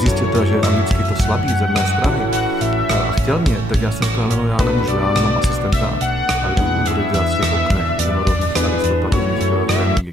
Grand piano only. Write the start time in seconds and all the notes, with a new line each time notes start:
0.05 C#4 E4 F#4 A4
2.03 C#4 E4 F#4 A4
4.58 B3 D4 F#4 A4
6.56 B3 D4 E4 G#4
8.55 B3 D4 E4 G#4
9.11 A3 C#4 E4 F#4